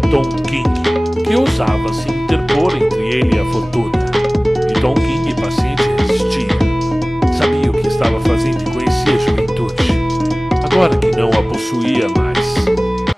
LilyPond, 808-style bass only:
\new Staff \with { instrumentName = "808-style bass" } { \clef bass \time 4/4 \key e \major \tempo 4 = 146 e,,4. e,2 e,,8 | e,,4. e,,2~ e,,16 e,16 | e,,4. e,,4 e,,4 e,,8 | e,,4. e,,4 b,,4~ b,,16 e,,16 |
e,,4. e,4 e,,4 e,,8 | e,,4. e,,4 e,,4~ e,,16 e,16 | e,,4. e,,4 e,,4 e,,8 | r4. e,,4 b,,4~ b,,16 e,,16 | }